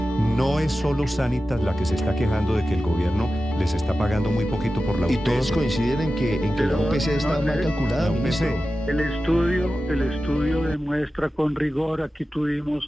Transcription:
Already playing: B1 F#2 F#3 A3 D4 F#4 A4 D5
0.02 D4
0.23 B1
0.45 F#2
0.69 A3
0.91 D4
1.12 F#4
1.35 D4
1.56 D2 F#3 A3 F#4 A4
1.79 A2
1.89 A3 D4 F#4
2.01 A3
2.22 F#3 D4 F#4 A4
2.44 F#4
2.55 A3 D4 F#4
2.67 D4
2.87 D2 F#3 F#4 A4
3.10 A2
3.19 A3 D4 F#4
3.31 A3
3.51 F#3 D4 F#4 A4
3.74 F#4
3.82 D4 F#4
3.86 A3
3.94 D4
4.14 G1 G2 A3 B3 A4 B4 D5
4.37 D3
4.48 G3 D4 A4
4.59 B3
4.79 A3 B3 D4 B4
5.02 A4
5.12 G3 D4 A4
5.22 D4
5.43 G2 A3 B3 B4
5.65 D3
5.75 G3 D4 A4
5.86 B3
6.07 A3 B3 D4 B4
6.31 A4
6.38 G3 D4 A4
6.51 D4
6.70 A1 A2 A3 C#4 C#5 E5
6.95 E3
7.01 C#4 E4 E5
7.15 A3
7.34 A3 C#4 C#5
7.57 A4
7.66 C#4 E4 E5
7.77 C#4
7.99 A2 A3 C#4 C#5
8.20 E3
8.30 C#4 E4 E5
8.43 A3
8.63 A3 C#4 C#5
8.87 A4
8.97 C#4 E4 E5
9.10 C#4
9.30 B1 A3 D4 A4 D5 F#5
9.55 F#2
9.65 B3 F#4 B4
9.77 A3
9.99 A3 D4 A4 D5
10.24 F#4
10.33 B3 F#4 B4
10.47 D4
10.66 B1 A3 A4 D5

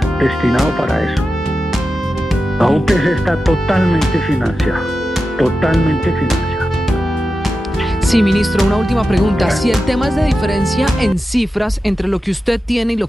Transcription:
0.01 D#2 D#3 G3 C4 D#4 F4 G4, kick, closed hi-hat
0.31 closed hi-hat
0.45 C4 D#4 G4
0.59 G3 C4 D#4 G4, kick, snare, clap, closed hi-hat
0.87 D#2 G3 C4 D#4 G4, closed hi-hat, floor tom
1.16 D#2 A4, kick, closed hi-hat
1.44 D#2 G3 C4 D#4 G4, closed hi-hat, floor tom
1.73 D#2 G3 C4 D#4 G4 C5, kick, snare, clap, closed hi-hat
2.03 F1, closed hi-hat
2.14 D#4 G4 C5, floor tom
2.19 C4
2.30 G1 G2 D3 G3 B3 D4 G4 B4, kick, closed hi-hat
2.60 closed hi-hat
2.73 G3 B3 D4 G4
2.88 G3 B3 D4 G4 B4, kick, snare, clap, closed hi-hat
3.16 G1 G3 B3 D4 G4, closed hi-hat, floor tom
3.27 B4
3.46 G1 A4, kick, closed hi-hat
3.73 G1 G3 B3 D4 G4, closed hi-hat
4.02 G1 G3 B3 D4 G4 A4, kick, snare, clap, closed hi-hat
4.31 G1, closed hi-hat
4.44 G3 B3 D4 G4, floor tom
4.59 F1 F3 A3 C4 F4 A4 B4, kick, closed hi-hat
4.88 closed hi-hat
5.02 C4 F4 A4
5.17 A3 C4 F4 G4, kick, snare, clap
5.24 A4
5.45 F1 F3 C4 F4 A4, closed hi-hat, floor tom
5.73 F1, kick, closed hi-hat
6.02 F1 F3 C4 F4 A4, closed hi-hat, floor tom
6.30 F1 F3 C4 F4 A4, kick, snare, clap, closed hi-hat
6.60 F1, closed hi-hat
6.70 A4, floor tom
6.75 C4 F4
6.87 E2 E3 G3 B3 E4 G4, kick, closed hi-hat
7.16 closed hi-hat
7.30 B3 E4 G4
7.45 G3 B3 E4 A4, kick, snare, clap, closed hi-hat
7.73 E2 G3 B3 E4 G4 A4, closed hi-hat, floor tom
8.02 E2 B4, kick, closed hi-hat
8.30 E2 G3 B3 E4 G4, closed hi-hat, floor tom
8.59 E2 G3 B3 E4 G4, kick, snare, clap, closed hi-hat
8.89 C2, closed hi-hat
9.01 B3 E4 G4, floor tom
9.16 D#2 D#3 G3 C4 D#4 F4 G4, kick, closed hi-hat
9.46 closed hi-hat
9.59 C4 D#4 G4
9.74 G3 C4 D#4 G4, kick, snare, clap, closed hi-hat
10.02 D#2 G3 C4 D#4 G4, closed hi-hat, floor tom
10.31 D#2 A4, kick, closed hi-hat
10.59 D#2 G3 C4 D#4 G4, closed hi-hat
10.88 D#2 G3 C4 D#4 G4 C5, kick, snare, clap, closed hi-hat

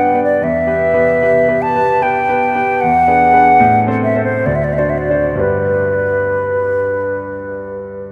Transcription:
Already playing: B3 D4 B4 F#5
0.14 B3 D4 B4
0.24 D5
0.42 E2 E5
0.67 B3 G4 B4
0.93 B3 G4 B4
1.22 B3 G4 B4
1.48 B3 G4 B4
1.62 A5
1.75 B3 G4 B4
2.01 B3 G4 B4 G5
2.29 B3 G4 B4
2.55 B3 G4 B4
2.81 E2 F#5
3.07 D4 G#4 B4
3.33 D4 G#4 B4
3.60 A2
3.87 C4 A4 C5
4.04 E5
4.16 C4 A4 C5
4.24 C5
4.46 D2 D5
4.55 E5
4.64 D5
4.73 E5
4.78 D4 F#4 C5 D5
4.90 E5
4.98 D5
5.10 D4 F#4 C5
5.35 G2 D4 G4 B4
5.40 B4

